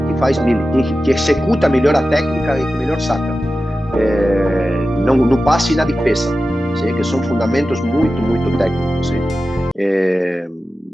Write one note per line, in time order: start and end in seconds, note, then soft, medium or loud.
0.00 1.33 D#2 medium
0.00 1.34 A#2 soft
0.00 3.94 D#3 medium
0.00 0.36 A#3 soft
0.00 7.99 A#3 medium
0.00 0.33 D#4 medium
0.00 0.33 G4 medium
0.00 0.34 A#4 medium
0.00 3.90 D#5 medium
0.00 3.90 G5 medium
0.00 3.90 D#6 medium
0.36 2.40 A#3 soft
0.36 1.81 D#4 medium
0.36 1.81 G4 medium
0.36 1.82 C5 medium
0.87 1.88 D#4 soft
1.37 2.36 D#2 medium
1.37 4.88 A#4 medium
1.88 3.83 D#4 medium
1.88 2.91 D#4 medium
1.88 3.84 G4 medium
1.88 3.84 A#4 medium
2.40 3.39 A#1 medium
2.40 3.43 A#3 soft
2.92 4.04 D#4 medium
3.42 3.90 A1 medium
3.42 4.44 A#3 soft
3.92 5.43 A#1 medium
3.92 8.03 A#2 medium
3.92 4.42 D4 medium
3.92 4.42 F4 medium
3.92 4.42 A#4 medium
3.92 7.99 D5 medium
3.92 9.71 F5 medium
3.92 5.97 D6 medium
4.44 6.49 A#3 soft
4.44 5.90 D4 medium
4.44 5.91 F4 medium
4.44 5.91 A#4 medium
4.96 5.97 D4 soft
5.47 6.45 A#1 medium
5.47 8.13 A#4 medium
5.97 7.92 D4 medium
5.97 7.00 D4 medium
5.97 7.92 F4 medium
5.97 7.93 A#4 medium
5.97 9.71 C6 medium
6.49 7.99 F2 medium
6.49 7.51 A#3 soft
7.01 8.13 D4 soft
7.52 8.13 A#3 soft
8.01 9.53 F1 medium
8.01 9.53 C3 medium
8.01 9.71 F3 medium
8.01 8.51 C4 medium
8.01 8.51 F4 medium
8.01 9.71 A4 medium
8.01 8.52 A4 medium
8.01 9.71 C5 medium
8.53 9.71 C4 medium
8.53 9.71 C4 soft
8.53 9.71 F4 medium
8.53 9.71 G4 medium
9.04 9.30 D#4 soft
9.30 9.71 F4 soft
9.56 9.71 F1 medium
9.56 9.71 A4 soft